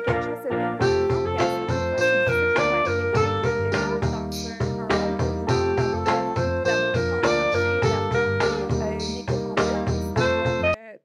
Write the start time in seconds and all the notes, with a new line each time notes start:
Already playing: A#4
0.07 A#1 F3 A#3 D4 A#4 D5 F5, cajon bass, cajon slap
0.49 A#1 F3 A#3 D4 A#4 D5 F5
0.79 F1 F3 A3 C4 G4 A4, cajon bass, tambourine
1.09 F3 A3 C4 A4, cajon bass, tambourine
1.24 F1 A4
1.37 C2 F3 A3 C4 F4 A4 C5 F5, cajon slap, tambourine
1.67 F2 F3 A3 C4 A4 C5, cajon bass, tambourine
1.97 A#1 F3 A#3 D4 A#4 C5, cajon slap, tambourine
2.26 F2 F3 A#3 D4 A#4, cajon bass, tambourine
2.55 D2 F3 A#3 D4 F4 A#4 D5, cajon slap, tambourine
2.84 F#1 F3 A#3 A#4, cajon slap, tambourine
3.00 cajon slap
3.12 G1 G3 A#3 D4 A#4, cajon bass, tambourine
3.17 A4
3.42 G3 A#3 D4 A#4, cajon bass, tambourine
3.57 G1
3.72 D2 G3 A#3 D4 G4 A#4 D5, cajon slap, tambourine
4.02 D#2 G3 A#3 D#4 A#4, cajon bass, tambourine
4.32 cajon slap, tambourine
4.60 C2 G3 A#3 D#4 A#4, cajon bass, tambourine
4.89 D#2 G3 A#3 D#4 G4 A#4 D#5, cajon slap, tambourine
5.19 E2 G3 A#3 D#4 A#4, cajon bass, tambourine
5.34 cajon slap
5.47 F1 F3 A3 C4 G4 A4, cajon bass, tambourine
5.77 F3 A3 C4 A4, cajon bass, tambourine
5.92 F1 A4
6.06 C2 F3 A3 C4 A4 C5 F5, cajon slap, tambourine
6.36 F2 F3 A3 C4 A4 C5, cajon bass, tambourine
6.64 A#1 F3 A#3 D4 A#4 C5, cajon slap, tambourine
6.94 F2 F3 A#3 D4 A#4, cajon bass, tambourine
7.23 D2 F3 A#3 D4 F4 A#4 D5, cajon slap, tambourine
7.52 F#1 F3 A#3 D4 A#4, tambourine
7.82 G1 G3 A#3 D4 A4 A#4, cajon bass, tambourine
7.97 cajon slap
8.11 G3 A#3 D4 A#4, cajon bass, tambourine
8.26 G1
8.40 D2 G3 A#3 D4 G4 A#4 D5, cajon slap, tambourine
8.70 D#2 G3 A#3 D#4 A#4, cajon bass, tambourine
8.99 cajon slap, tambourine
9.27 C2 G3 A#3 D#4 A#4, cajon bass, tambourine
9.57 D#2 G3 A#3 D#4 G4 A#4 D#5, cajon slap, tambourine
9.87 E2 G3 A#3 D#4 A#4, cajon bass, tambourine
10.02 cajon slap
10.16 F2 F3 A3 C4 A4, cajon bass, tambourine
10.20 C5
10.45 F3 A3 C4 A4, cajon bass, tambourine
10.59 F2
10.63 D#5